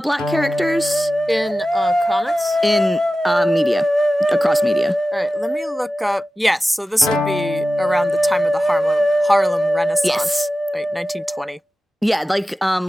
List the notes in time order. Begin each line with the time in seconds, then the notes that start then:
0.19 D3 D5
1.51 F5
2.25 F5
2.37 E5
3.14 D#5
3.36 D5
7.01 D3
7.07 A3 D5
7.11 D4